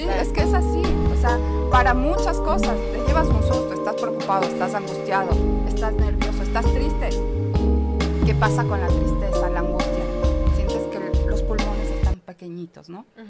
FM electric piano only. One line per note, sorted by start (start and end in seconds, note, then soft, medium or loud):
0.00 0.86 G#3 soft
0.00 0.85 C4 medium
0.00 0.36 D4 medium
0.00 0.85 D#4 medium
0.00 0.85 G4 medium
0.00 0.37 G#4 medium
0.00 0.41 A#4 medium
0.37 0.83 B3 medium
0.37 1.24 G#4 medium
0.83 1.69 E3 medium
0.83 1.70 B3 soft
0.83 1.28 D#4 medium
1.27 1.71 D#4 medium
1.27 1.74 B4 loud
1.72 2.16 G4 medium
1.72 2.14 D5 loud
2.17 2.97 D4 medium
2.17 2.96 A#4 medium
2.99 3.07 D5 medium
3.06 5.28 D#3 medium
3.06 4.42 A#3 soft
3.06 5.28 D4 medium
3.06 3.50 D#4 medium
3.06 3.50 C5 medium
3.51 4.39 D#4 medium
3.51 4.37 C5 medium
4.40 5.21 A#3 medium
4.40 5.26 G4 medium
5.23 5.31 A#4 medium
5.30 6.62 G#3 medium
5.30 6.62 C4 medium
5.30 6.62 D#4 medium
5.30 6.62 G4 medium
5.30 6.69 G#4 medium
6.64 7.52 D4 medium
6.64 7.51 A#4 loud
7.54 7.96 G#3 soft
7.54 7.99 B3 medium
7.54 7.97 D#4 medium
7.54 7.96 G4 soft
7.54 8.47 G#4 medium
8.00 8.86 E3 medium
8.00 8.86 B3 soft
8.00 8.44 D#4 medium
8.43 8.87 D#4 medium
8.43 8.90 B4 medium
8.88 10.20 D#3 medium
8.88 10.20 A#3 soft
8.88 10.20 D4 medium
8.88 9.32 D#4 medium
8.88 9.35 C5 medium
9.33 10.21 F4 medium
9.33 10.19 D5 medium
10.23 10.66 D#4 medium
10.23 10.70 C5 medium
10.68 12.00 D4 medium
10.68 11.99 A#4 medium